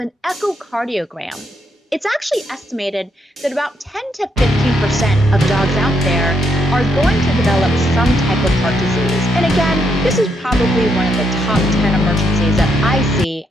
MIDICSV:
0, 0, Header, 1, 7, 480
1, 0, Start_track
1, 0, Key_signature, 4, "minor"
1, 0, Tempo, 1023891
1, 133, Time_signature, 4, 2, 24, 8
1, 6208, End_track
2, 0, Start_track
2, 0, Title_t, "Distorted electric guitar"
2, 0, Program_c, 0, 30
2, 2049, Note_on_c, 0, 37, 100
2, 2050, Note_on_c, 0, 44, 108
2, 2053, Note_on_c, 0, 49, 117
2, 2328, Note_off_c, 0, 37, 0
2, 2329, Note_off_c, 0, 44, 0
2, 2330, Note_off_c, 0, 49, 0
2, 2337, Note_on_c, 0, 37, 66
2, 2339, Note_on_c, 0, 44, 83
2, 2492, Note_off_c, 0, 37, 0
2, 2493, Note_off_c, 0, 44, 0
2, 2525, Note_on_c, 0, 42, 102
2, 2527, Note_on_c, 0, 49, 97
2, 2530, Note_on_c, 0, 54, 106
2, 3287, Note_off_c, 0, 42, 0
2, 3288, Note_off_c, 0, 49, 0
2, 3289, Note_off_c, 0, 54, 0
2, 3291, Note_on_c, 0, 40, 94
2, 3294, Note_on_c, 0, 47, 109
2, 3295, Note_on_c, 0, 52, 106
2, 3767, Note_off_c, 0, 40, 0
2, 3768, Note_off_c, 0, 47, 0
2, 3769, Note_off_c, 0, 52, 0
2, 3774, Note_on_c, 0, 37, 90
2, 3777, Note_on_c, 0, 44, 87
2, 3779, Note_on_c, 0, 49, 101
2, 3964, Note_off_c, 0, 37, 0
2, 3966, Note_off_c, 0, 44, 0
2, 3967, Note_off_c, 0, 49, 0
2, 3969, Note_on_c, 0, 47, 118
2, 3972, Note_on_c, 0, 54, 113
2, 3976, Note_on_c, 0, 59, 109
2, 4443, Note_off_c, 0, 47, 0
2, 4445, Note_off_c, 0, 54, 0
2, 4445, Note_on_c, 0, 42, 104
2, 4447, Note_on_c, 0, 49, 97
2, 4449, Note_off_c, 0, 59, 0
2, 4451, Note_on_c, 0, 54, 104
2, 4728, Note_off_c, 0, 42, 0
2, 4729, Note_off_c, 0, 49, 0
2, 4731, Note_off_c, 0, 54, 0
2, 4929, Note_on_c, 0, 47, 84
2, 4931, Note_on_c, 0, 54, 90
2, 4933, Note_on_c, 0, 59, 106
2, 5407, Note_off_c, 0, 47, 0
2, 5407, Note_off_c, 0, 54, 0
2, 5409, Note_off_c, 0, 59, 0
2, 5411, Note_on_c, 0, 44, 91
2, 5413, Note_on_c, 0, 51, 110
2, 5415, Note_on_c, 0, 56, 115
2, 5888, Note_off_c, 0, 44, 0
2, 5889, Note_off_c, 0, 51, 0
2, 5890, Note_off_c, 0, 56, 0
2, 5891, Note_on_c, 0, 37, 106
2, 5895, Note_on_c, 0, 44, 121
2, 5897, Note_on_c, 0, 49, 120
2, 6172, Note_off_c, 0, 37, 0
2, 6174, Note_off_c, 0, 44, 0
2, 6175, Note_off_c, 0, 49, 0
2, 6183, Note_on_c, 0, 37, 75
2, 6183, Note_on_c, 0, 44, 78
2, 6208, Note_off_c, 0, 37, 0
2, 6208, Note_off_c, 0, 44, 0
2, 6208, End_track
3, 0, Start_track
3, 0, Title_t, "Fingered electric bass"
3, 0, Program_c, 1, 33
3, 2052, Note_on_c, 1, 25, 93
3, 2320, Note_off_c, 1, 25, 0
3, 2335, Note_on_c, 1, 25, 88
3, 2516, Note_off_c, 1, 25, 0
3, 2526, Note_on_c, 1, 30, 94
3, 3277, Note_off_c, 1, 30, 0
3, 3298, Note_on_c, 1, 28, 97
3, 3760, Note_off_c, 1, 28, 0
3, 3780, Note_on_c, 1, 25, 95
3, 3959, Note_off_c, 1, 25, 0
3, 3972, Note_on_c, 1, 35, 99
3, 4434, Note_off_c, 1, 35, 0
3, 4452, Note_on_c, 1, 30, 101
3, 4721, Note_off_c, 1, 30, 0
3, 4933, Note_on_c, 1, 35, 97
3, 5396, Note_off_c, 1, 35, 0
3, 5413, Note_on_c, 1, 32, 89
3, 5876, Note_off_c, 1, 32, 0
3, 5896, Note_on_c, 1, 25, 105
3, 6165, Note_off_c, 1, 25, 0
3, 6186, Note_on_c, 1, 25, 90
3, 6208, Note_off_c, 1, 25, 0
3, 6208, End_track
4, 0, Start_track
4, 0, Title_t, "Muted distorted electric guitar strokes"
4, 4736, Note_on_c, 9, 29, 64
4, 4783, Note_off_c, 9, 29, 0
4, 6208, End_track
5, 0, Start_track
5, 0, Title_t, "Muted fingered electric bass strokes"
5, 4741, Note_on_c, 9, 29, 42
5, 4788, Note_off_c, 9, 29, 0
5, 6208, End_track
6, 0, Start_track
6, 0, Title_t, "Muted overdriven electric guitar strokes"
6, 4743, Note_on_c, 9, 29, 61
6, 4790, Note_off_c, 9, 29, 0
6, 6208, End_track
7, 0, Start_track
7, 0, Title_t, "Drums"
7, 138, Note_on_c, 9, 42, 60
7, 184, Note_off_c, 9, 42, 0
7, 616, Note_on_c, 9, 42, 65
7, 663, Note_off_c, 9, 42, 0
7, 1094, Note_on_c, 9, 42, 65
7, 1141, Note_off_c, 9, 42, 0
7, 1576, Note_on_c, 9, 42, 57
7, 1623, Note_off_c, 9, 42, 0
7, 2053, Note_on_c, 9, 36, 113
7, 2053, Note_on_c, 9, 51, 110
7, 2100, Note_off_c, 9, 36, 0
7, 2100, Note_off_c, 9, 51, 0
7, 2343, Note_on_c, 9, 51, 73
7, 2390, Note_off_c, 9, 51, 0
7, 2534, Note_on_c, 9, 51, 110
7, 2540, Note_on_c, 9, 38, 118
7, 2581, Note_off_c, 9, 51, 0
7, 2586, Note_off_c, 9, 38, 0
7, 2818, Note_on_c, 9, 51, 85
7, 2865, Note_off_c, 9, 51, 0
7, 3013, Note_on_c, 9, 51, 112
7, 3060, Note_off_c, 9, 51, 0
7, 3297, Note_on_c, 9, 51, 78
7, 3299, Note_on_c, 9, 36, 112
7, 3344, Note_off_c, 9, 51, 0
7, 3345, Note_off_c, 9, 36, 0
7, 3489, Note_on_c, 9, 51, 96
7, 3494, Note_on_c, 9, 38, 101
7, 3536, Note_off_c, 9, 51, 0
7, 3541, Note_off_c, 9, 38, 0
7, 3778, Note_on_c, 9, 51, 76
7, 3779, Note_on_c, 9, 36, 111
7, 3825, Note_off_c, 9, 51, 0
7, 3826, Note_off_c, 9, 36, 0
7, 3970, Note_on_c, 9, 51, 107
7, 3972, Note_on_c, 9, 36, 110
7, 4017, Note_off_c, 9, 51, 0
7, 4019, Note_off_c, 9, 36, 0
7, 4260, Note_on_c, 9, 51, 80
7, 4307, Note_off_c, 9, 51, 0
7, 4452, Note_on_c, 9, 51, 104
7, 4457, Note_on_c, 9, 38, 116
7, 4499, Note_off_c, 9, 51, 0
7, 4504, Note_off_c, 9, 38, 0
7, 4739, Note_on_c, 9, 51, 76
7, 4785, Note_off_c, 9, 51, 0
7, 4931, Note_on_c, 9, 51, 100
7, 4934, Note_on_c, 9, 36, 118
7, 4978, Note_off_c, 9, 51, 0
7, 4980, Note_off_c, 9, 36, 0
7, 5220, Note_on_c, 9, 51, 69
7, 5267, Note_off_c, 9, 51, 0
7, 5325, Note_on_c, 9, 38, 33
7, 5372, Note_off_c, 9, 38, 0
7, 5418, Note_on_c, 9, 51, 85
7, 5423, Note_on_c, 9, 38, 113
7, 5464, Note_off_c, 9, 51, 0
7, 5470, Note_off_c, 9, 38, 0
7, 5705, Note_on_c, 9, 51, 78
7, 5752, Note_off_c, 9, 51, 0
7, 5896, Note_on_c, 9, 36, 108
7, 5899, Note_on_c, 9, 51, 105
7, 5943, Note_off_c, 9, 36, 0
7, 5946, Note_off_c, 9, 51, 0
7, 6185, Note_on_c, 9, 51, 75
7, 6208, Note_off_c, 9, 51, 0
7, 6208, End_track
0, 0, End_of_file